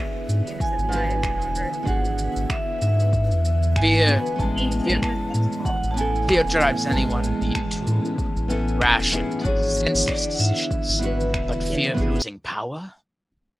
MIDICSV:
0, 0, Header, 1, 6, 480
1, 0, Start_track
1, 0, Key_signature, 3, "major"
1, 0, Tempo, 631579
1, 1418, Time_signature, 4, 2, 24, 8
1, 9287, End_track
2, 0, Start_track
2, 0, Title_t, "Vibraphone"
2, 0, Program_c, 0, 11
2, 0, Note_on_c, 0, 76, 91
2, 463, Note_on_c, 0, 80, 102
2, 488, Note_off_c, 0, 76, 0
2, 1422, Note_on_c, 0, 78, 94
2, 1449, Note_off_c, 0, 80, 0
2, 1903, Note_on_c, 0, 76, 93
2, 1915, Note_off_c, 0, 78, 0
2, 2134, Note_off_c, 0, 76, 0
2, 2143, Note_on_c, 0, 76, 99
2, 2861, Note_on_c, 0, 80, 104
2, 2882, Note_off_c, 0, 76, 0
2, 3341, Note_on_c, 0, 81, 106
2, 3354, Note_off_c, 0, 80, 0
2, 3814, Note_off_c, 0, 81, 0
2, 3823, Note_on_c, 0, 81, 109
2, 4300, Note_on_c, 0, 78, 99
2, 4315, Note_off_c, 0, 81, 0
2, 4480, Note_off_c, 0, 78, 0
2, 4492, Note_on_c, 0, 81, 80
2, 4538, Note_off_c, 0, 81, 0
2, 4540, Note_on_c, 0, 80, 113
2, 5262, Note_on_c, 0, 81, 109
2, 5281, Note_off_c, 0, 80, 0
2, 5730, Note_off_c, 0, 81, 0
2, 5739, Note_on_c, 0, 81, 90
2, 6668, Note_off_c, 0, 81, 0
2, 7183, Note_on_c, 0, 73, 96
2, 7664, Note_on_c, 0, 74, 100
2, 7675, Note_off_c, 0, 73, 0
2, 7856, Note_on_c, 0, 78, 81
2, 7861, Note_off_c, 0, 74, 0
2, 7900, Note_off_c, 0, 78, 0
2, 7904, Note_on_c, 0, 76, 107
2, 9287, Note_off_c, 0, 76, 0
2, 9287, End_track
3, 0, Start_track
3, 0, Title_t, "Nylon-string guitar"
3, 0, Program_c, 1, 24
3, 0, Note_on_c, 1, 62, 76
3, 0, Note_on_c, 1, 66, 77
3, 0, Note_on_c, 1, 68, 94
3, 668, Note_off_c, 1, 62, 0
3, 672, Note_off_c, 1, 66, 0
3, 675, Note_on_c, 1, 59, 84
3, 685, Note_off_c, 1, 68, 0
3, 693, Note_on_c, 1, 62, 81
3, 706, Note_off_c, 1, 59, 0
3, 709, Note_on_c, 1, 66, 80
3, 724, Note_on_c, 1, 71, 94
3, 1388, Note_off_c, 1, 66, 0
3, 1391, Note_off_c, 1, 62, 0
3, 1391, Note_on_c, 1, 59, 88
3, 1406, Note_off_c, 1, 71, 0
3, 1409, Note_on_c, 1, 62, 76
3, 1422, Note_off_c, 1, 59, 0
3, 1425, Note_on_c, 1, 66, 76
3, 1442, Note_on_c, 1, 68, 93
3, 2589, Note_off_c, 1, 62, 0
3, 2597, Note_off_c, 1, 66, 0
3, 2605, Note_off_c, 1, 68, 0
3, 3087, Note_on_c, 1, 59, 78
3, 3094, Note_on_c, 1, 62, 64
3, 3104, Note_on_c, 1, 66, 68
3, 3112, Note_on_c, 1, 71, 80
3, 3302, Note_off_c, 1, 59, 0
3, 3308, Note_off_c, 1, 66, 0
3, 3311, Note_off_c, 1, 62, 0
3, 3311, Note_on_c, 1, 59, 87
3, 3320, Note_off_c, 1, 71, 0
3, 3328, Note_on_c, 1, 61, 80
3, 3344, Note_on_c, 1, 64, 80
3, 3362, Note_on_c, 1, 56, 98
3, 4500, Note_off_c, 1, 59, 0
3, 4508, Note_off_c, 1, 61, 0
3, 4511, Note_off_c, 1, 56, 0
3, 4514, Note_on_c, 1, 59, 85
3, 4516, Note_off_c, 1, 64, 0
3, 4531, Note_on_c, 1, 61, 78
3, 4548, Note_on_c, 1, 64, 78
3, 4565, Note_on_c, 1, 69, 95
3, 5222, Note_off_c, 1, 59, 0
3, 5229, Note_off_c, 1, 64, 0
3, 5230, Note_off_c, 1, 61, 0
3, 5232, Note_on_c, 1, 59, 80
3, 5247, Note_off_c, 1, 69, 0
3, 5249, Note_on_c, 1, 61, 75
3, 5266, Note_on_c, 1, 64, 75
3, 5283, Note_on_c, 1, 56, 98
3, 6420, Note_off_c, 1, 59, 0
3, 6429, Note_off_c, 1, 61, 0
3, 6437, Note_off_c, 1, 64, 0
3, 6446, Note_off_c, 1, 56, 0
3, 6446, Note_on_c, 1, 59, 89
3, 6454, Note_on_c, 1, 61, 82
3, 6462, Note_on_c, 1, 64, 81
3, 6471, Note_on_c, 1, 69, 94
3, 6907, Note_off_c, 1, 59, 0
3, 6911, Note_off_c, 1, 61, 0
3, 6915, Note_off_c, 1, 64, 0
3, 6920, Note_off_c, 1, 69, 0
3, 6927, Note_on_c, 1, 59, 96
3, 6935, Note_on_c, 1, 61, 86
3, 6945, Note_on_c, 1, 64, 94
3, 6952, Note_on_c, 1, 68, 105
3, 7144, Note_off_c, 1, 59, 0
3, 7152, Note_off_c, 1, 61, 0
3, 7153, Note_on_c, 1, 59, 89
3, 7157, Note_off_c, 1, 64, 0
3, 7160, Note_off_c, 1, 68, 0
3, 7169, Note_on_c, 1, 62, 80
3, 7187, Note_on_c, 1, 66, 83
3, 7204, Note_on_c, 1, 68, 100
3, 8341, Note_off_c, 1, 59, 0
3, 8349, Note_off_c, 1, 62, 0
3, 8353, Note_on_c, 1, 59, 81
3, 8358, Note_off_c, 1, 66, 0
3, 8366, Note_off_c, 1, 68, 0
3, 8369, Note_on_c, 1, 62, 72
3, 8386, Note_on_c, 1, 66, 75
3, 8402, Note_on_c, 1, 71, 92
3, 9061, Note_off_c, 1, 59, 0
3, 9069, Note_off_c, 1, 62, 0
3, 9077, Note_off_c, 1, 66, 0
3, 9077, Note_on_c, 1, 59, 87
3, 9085, Note_off_c, 1, 71, 0
3, 9094, Note_on_c, 1, 62, 77
3, 9111, Note_on_c, 1, 66, 76
3, 9127, Note_on_c, 1, 68, 95
3, 9287, Note_off_c, 1, 59, 0
3, 9287, Note_off_c, 1, 62, 0
3, 9287, Note_off_c, 1, 66, 0
3, 9287, Note_off_c, 1, 68, 0
3, 9287, End_track
4, 0, Start_track
4, 0, Title_t, "String machine"
4, 0, Program_c, 2, 50
4, 0, Note_on_c, 2, 50, 77
4, 0, Note_on_c, 2, 52, 68
4, 0, Note_on_c, 2, 59, 70
4, 0, Note_on_c, 2, 64, 85
4, 3310, Note_off_c, 2, 50, 0
4, 3310, Note_off_c, 2, 64, 0
4, 3337, Note_on_c, 2, 45, 77
4, 3337, Note_on_c, 2, 61, 87
4, 7147, Note_off_c, 2, 45, 0
4, 7148, Note_off_c, 2, 61, 0
4, 7149, Note_off_c, 2, 59, 0
4, 7179, Note_on_c, 2, 64, 91
4, 7180, Note_on_c, 2, 50, 82
4, 7180, Note_on_c, 2, 59, 68
4, 9080, Note_off_c, 2, 59, 0
4, 9099, Note_on_c, 2, 73, 74
4, 9287, Note_off_c, 2, 50, 0
4, 9287, Note_off_c, 2, 52, 0
4, 9287, Note_off_c, 2, 64, 0
4, 9287, Note_off_c, 2, 73, 0
4, 9287, End_track
5, 0, Start_track
5, 0, Title_t, "Sub bass"
5, 0, Program_c, 3, 38
5, 216, Note_on_c, 3, 44, 76
5, 317, Note_off_c, 3, 44, 0
5, 592, Note_on_c, 3, 32, 92
5, 937, Note_on_c, 3, 28, 92
5, 948, Note_off_c, 3, 32, 0
5, 1255, Note_off_c, 3, 28, 0
5, 1418, Note_on_c, 3, 32, 108
5, 1736, Note_off_c, 3, 32, 0
5, 1793, Note_on_c, 3, 32, 101
5, 1870, Note_off_c, 3, 32, 0
5, 2139, Note_on_c, 3, 44, 81
5, 2512, Note_on_c, 3, 40, 92
5, 2523, Note_off_c, 3, 44, 0
5, 2857, Note_on_c, 3, 44, 95
5, 2868, Note_off_c, 3, 40, 0
5, 3175, Note_off_c, 3, 44, 0
5, 3336, Note_on_c, 3, 33, 102
5, 3655, Note_off_c, 3, 33, 0
5, 3715, Note_on_c, 3, 33, 106
5, 3791, Note_off_c, 3, 33, 0
5, 4058, Note_on_c, 3, 45, 75
5, 4158, Note_off_c, 3, 45, 0
5, 4433, Note_on_c, 3, 33, 92
5, 4777, Note_on_c, 3, 28, 92
5, 4788, Note_off_c, 3, 33, 0
5, 5095, Note_off_c, 3, 28, 0
5, 5257, Note_on_c, 3, 33, 104
5, 5576, Note_off_c, 3, 33, 0
5, 5633, Note_on_c, 3, 33, 97
5, 5710, Note_off_c, 3, 33, 0
5, 5978, Note_on_c, 3, 45, 81
5, 6078, Note_off_c, 3, 45, 0
5, 6353, Note_on_c, 3, 33, 98
5, 6699, Note_on_c, 3, 28, 98
5, 6710, Note_off_c, 3, 33, 0
5, 7016, Note_off_c, 3, 28, 0
5, 7178, Note_on_c, 3, 32, 104
5, 7496, Note_off_c, 3, 32, 0
5, 7556, Note_on_c, 3, 32, 97
5, 7631, Note_off_c, 3, 32, 0
5, 7897, Note_on_c, 3, 44, 83
5, 7997, Note_off_c, 3, 44, 0
5, 8274, Note_on_c, 3, 32, 95
5, 8618, Note_on_c, 3, 28, 94
5, 8630, Note_off_c, 3, 32, 0
5, 8936, Note_off_c, 3, 28, 0
5, 9099, Note_on_c, 3, 32, 104
5, 9287, Note_off_c, 3, 32, 0
5, 9287, End_track
6, 0, Start_track
6, 0, Title_t, "Drums"
6, 223, Note_on_c, 9, 82, 76
6, 299, Note_off_c, 9, 82, 0
6, 359, Note_on_c, 9, 82, 33
6, 435, Note_off_c, 9, 82, 0
6, 458, Note_on_c, 9, 36, 112
6, 464, Note_on_c, 9, 82, 46
6, 534, Note_off_c, 9, 36, 0
6, 540, Note_off_c, 9, 82, 0
6, 599, Note_on_c, 9, 82, 33
6, 675, Note_off_c, 9, 82, 0
6, 703, Note_on_c, 9, 82, 79
6, 779, Note_off_c, 9, 82, 0
6, 839, Note_on_c, 9, 82, 31
6, 915, Note_off_c, 9, 82, 0
6, 937, Note_on_c, 9, 36, 104
6, 939, Note_on_c, 9, 26, 99
6, 942, Note_on_c, 9, 82, 47
6, 1013, Note_off_c, 9, 36, 0
6, 1015, Note_off_c, 9, 26, 0
6, 1018, Note_off_c, 9, 82, 0
6, 1077, Note_on_c, 9, 82, 34
6, 1153, Note_off_c, 9, 82, 0
6, 1182, Note_on_c, 9, 82, 84
6, 1258, Note_off_c, 9, 82, 0
6, 1318, Note_on_c, 9, 82, 35
6, 1394, Note_off_c, 9, 82, 0
6, 1418, Note_on_c, 9, 36, 106
6, 1421, Note_on_c, 9, 82, 42
6, 1494, Note_off_c, 9, 36, 0
6, 1497, Note_off_c, 9, 82, 0
6, 1557, Note_on_c, 9, 82, 33
6, 1633, Note_off_c, 9, 82, 0
6, 1661, Note_on_c, 9, 82, 83
6, 1737, Note_off_c, 9, 82, 0
6, 1797, Note_on_c, 9, 82, 37
6, 1873, Note_off_c, 9, 82, 0
6, 1898, Note_on_c, 9, 36, 113
6, 1899, Note_on_c, 9, 26, 97
6, 1902, Note_on_c, 9, 82, 46
6, 1974, Note_off_c, 9, 36, 0
6, 1975, Note_off_c, 9, 26, 0
6, 1978, Note_off_c, 9, 82, 0
6, 2141, Note_on_c, 9, 82, 75
6, 2217, Note_off_c, 9, 82, 0
6, 2278, Note_on_c, 9, 82, 33
6, 2354, Note_off_c, 9, 82, 0
6, 2377, Note_on_c, 9, 36, 111
6, 2380, Note_on_c, 9, 82, 45
6, 2453, Note_off_c, 9, 36, 0
6, 2456, Note_off_c, 9, 82, 0
6, 2516, Note_on_c, 9, 82, 32
6, 2592, Note_off_c, 9, 82, 0
6, 2621, Note_on_c, 9, 82, 80
6, 2697, Note_off_c, 9, 82, 0
6, 2757, Note_on_c, 9, 82, 33
6, 2833, Note_off_c, 9, 82, 0
6, 2857, Note_on_c, 9, 36, 99
6, 2858, Note_on_c, 9, 26, 93
6, 2861, Note_on_c, 9, 82, 42
6, 2933, Note_off_c, 9, 36, 0
6, 2934, Note_off_c, 9, 26, 0
6, 2937, Note_off_c, 9, 82, 0
6, 2997, Note_on_c, 9, 82, 30
6, 3073, Note_off_c, 9, 82, 0
6, 3100, Note_on_c, 9, 82, 82
6, 3176, Note_off_c, 9, 82, 0
6, 3237, Note_on_c, 9, 82, 34
6, 3313, Note_off_c, 9, 82, 0
6, 3337, Note_on_c, 9, 36, 101
6, 3341, Note_on_c, 9, 82, 45
6, 3413, Note_off_c, 9, 36, 0
6, 3417, Note_off_c, 9, 82, 0
6, 3479, Note_on_c, 9, 82, 33
6, 3555, Note_off_c, 9, 82, 0
6, 3584, Note_on_c, 9, 82, 83
6, 3660, Note_off_c, 9, 82, 0
6, 3720, Note_on_c, 9, 82, 34
6, 3796, Note_off_c, 9, 82, 0
6, 3816, Note_on_c, 9, 36, 110
6, 3820, Note_on_c, 9, 26, 96
6, 3823, Note_on_c, 9, 82, 45
6, 3892, Note_off_c, 9, 36, 0
6, 3896, Note_off_c, 9, 26, 0
6, 3899, Note_off_c, 9, 82, 0
6, 4062, Note_on_c, 9, 82, 80
6, 4138, Note_off_c, 9, 82, 0
6, 4198, Note_on_c, 9, 82, 33
6, 4274, Note_off_c, 9, 82, 0
6, 4296, Note_on_c, 9, 36, 104
6, 4302, Note_on_c, 9, 82, 43
6, 4372, Note_off_c, 9, 36, 0
6, 4378, Note_off_c, 9, 82, 0
6, 4437, Note_on_c, 9, 82, 33
6, 4513, Note_off_c, 9, 82, 0
6, 4542, Note_on_c, 9, 82, 79
6, 4618, Note_off_c, 9, 82, 0
6, 4679, Note_on_c, 9, 82, 31
6, 4755, Note_off_c, 9, 82, 0
6, 4777, Note_on_c, 9, 36, 92
6, 4779, Note_on_c, 9, 26, 96
6, 4782, Note_on_c, 9, 82, 44
6, 4853, Note_off_c, 9, 36, 0
6, 4855, Note_off_c, 9, 26, 0
6, 4858, Note_off_c, 9, 82, 0
6, 4918, Note_on_c, 9, 82, 30
6, 4994, Note_off_c, 9, 82, 0
6, 5022, Note_on_c, 9, 82, 79
6, 5098, Note_off_c, 9, 82, 0
6, 5157, Note_on_c, 9, 82, 33
6, 5233, Note_off_c, 9, 82, 0
6, 5257, Note_on_c, 9, 36, 98
6, 5260, Note_on_c, 9, 82, 41
6, 5333, Note_off_c, 9, 36, 0
6, 5336, Note_off_c, 9, 82, 0
6, 5397, Note_on_c, 9, 82, 31
6, 5473, Note_off_c, 9, 82, 0
6, 5502, Note_on_c, 9, 82, 71
6, 5578, Note_off_c, 9, 82, 0
6, 5638, Note_on_c, 9, 82, 32
6, 5714, Note_off_c, 9, 82, 0
6, 5738, Note_on_c, 9, 36, 102
6, 5739, Note_on_c, 9, 26, 100
6, 5742, Note_on_c, 9, 82, 43
6, 5814, Note_off_c, 9, 36, 0
6, 5815, Note_off_c, 9, 26, 0
6, 5818, Note_off_c, 9, 82, 0
6, 5983, Note_on_c, 9, 82, 74
6, 6059, Note_off_c, 9, 82, 0
6, 6118, Note_on_c, 9, 82, 32
6, 6194, Note_off_c, 9, 82, 0
6, 6218, Note_on_c, 9, 36, 106
6, 6222, Note_on_c, 9, 82, 45
6, 6294, Note_off_c, 9, 36, 0
6, 6298, Note_off_c, 9, 82, 0
6, 6358, Note_on_c, 9, 82, 29
6, 6434, Note_off_c, 9, 82, 0
6, 6461, Note_on_c, 9, 82, 73
6, 6537, Note_off_c, 9, 82, 0
6, 6597, Note_on_c, 9, 82, 32
6, 6673, Note_off_c, 9, 82, 0
6, 6698, Note_on_c, 9, 26, 92
6, 6698, Note_on_c, 9, 36, 101
6, 6701, Note_on_c, 9, 82, 42
6, 6774, Note_off_c, 9, 26, 0
6, 6774, Note_off_c, 9, 36, 0
6, 6777, Note_off_c, 9, 82, 0
6, 6838, Note_on_c, 9, 82, 32
6, 6914, Note_off_c, 9, 82, 0
6, 6941, Note_on_c, 9, 82, 77
6, 7017, Note_off_c, 9, 82, 0
6, 7078, Note_on_c, 9, 82, 33
6, 7154, Note_off_c, 9, 82, 0
6, 7178, Note_on_c, 9, 36, 99
6, 7181, Note_on_c, 9, 82, 43
6, 7254, Note_off_c, 9, 36, 0
6, 7257, Note_off_c, 9, 82, 0
6, 7318, Note_on_c, 9, 82, 30
6, 7394, Note_off_c, 9, 82, 0
6, 7421, Note_on_c, 9, 82, 77
6, 7497, Note_off_c, 9, 82, 0
6, 7558, Note_on_c, 9, 82, 30
6, 7634, Note_off_c, 9, 82, 0
6, 7658, Note_on_c, 9, 26, 106
6, 7658, Note_on_c, 9, 36, 101
6, 7661, Note_on_c, 9, 82, 42
6, 7734, Note_off_c, 9, 26, 0
6, 7734, Note_off_c, 9, 36, 0
6, 7737, Note_off_c, 9, 82, 0
6, 7901, Note_on_c, 9, 82, 67
6, 7977, Note_off_c, 9, 82, 0
6, 8037, Note_on_c, 9, 82, 31
6, 8113, Note_off_c, 9, 82, 0
6, 8138, Note_on_c, 9, 36, 103
6, 8142, Note_on_c, 9, 82, 40
6, 8214, Note_off_c, 9, 36, 0
6, 8218, Note_off_c, 9, 82, 0
6, 8278, Note_on_c, 9, 82, 29
6, 8354, Note_off_c, 9, 82, 0
6, 8381, Note_on_c, 9, 82, 73
6, 8457, Note_off_c, 9, 82, 0
6, 8516, Note_on_c, 9, 82, 30
6, 8592, Note_off_c, 9, 82, 0
6, 8618, Note_on_c, 9, 26, 99
6, 8618, Note_on_c, 9, 36, 99
6, 8621, Note_on_c, 9, 82, 42
6, 8694, Note_off_c, 9, 26, 0
6, 8694, Note_off_c, 9, 36, 0
6, 8697, Note_off_c, 9, 82, 0
6, 8756, Note_on_c, 9, 82, 30
6, 8832, Note_off_c, 9, 82, 0
6, 8860, Note_on_c, 9, 82, 77
6, 8936, Note_off_c, 9, 82, 0
6, 8996, Note_on_c, 9, 82, 32
6, 9072, Note_off_c, 9, 82, 0
6, 9098, Note_on_c, 9, 36, 104
6, 9100, Note_on_c, 9, 82, 41
6, 9174, Note_off_c, 9, 36, 0
6, 9176, Note_off_c, 9, 82, 0
6, 9237, Note_on_c, 9, 82, 31
6, 9287, Note_off_c, 9, 82, 0
6, 9287, End_track
0, 0, End_of_file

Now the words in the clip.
innocent lives, in order to Fear, maintain the status quo. fear drives anyone into rash and senseless decisions, but Yes. fear of losing power,